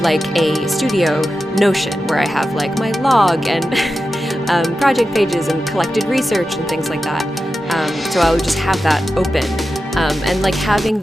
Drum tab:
HH |x-x-x-x-x-x-x-x-|x-x-x-x-x-x-x-x-|x-x-x-x-x-x-x-x-|x-x-x-x-x-x-x-x-|
SD |----------------|----------------|----------------|----------------|

HH |x-x-x-x-x-x-x-x-|x-x-x-x-x-x-x-x-|x-x-x-x-x-x-x-x-|x-x-x-x-x-x-x-x-|
SD |----------------|----------------|o--o--o-o-----o-|o-----o-o--o--o-|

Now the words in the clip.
like a studio Notion where I have like my log and um, project pages and collected research and things like that. Um, so I would just have that open um, and like having